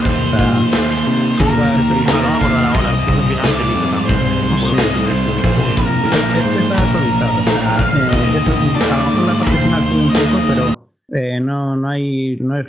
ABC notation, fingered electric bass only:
X:1
M:4/4
L:1/8
Q:1/4=89
K:Eb
V:1 name="Fingered electric bass" clef=bass
E,, B,, E,, C, E,, E,, E,, E,, | C,, C,, C,, F,, C,, C,, C,, C,, | B,,, F,, B,,, A,, B,,, B,,, B,,, B,,, | E,, E,, E,, A,, E,, E,, E,, E,, |]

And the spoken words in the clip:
O sea, y me acabo de acordar ahora, el jefe final telita también. Eh, me acuerdo que sudé, sudé, joder. Eh, este está suavizado, o sea, eh, eso, a lo mejor la parte final sube un poco, pero no, no, hay, no es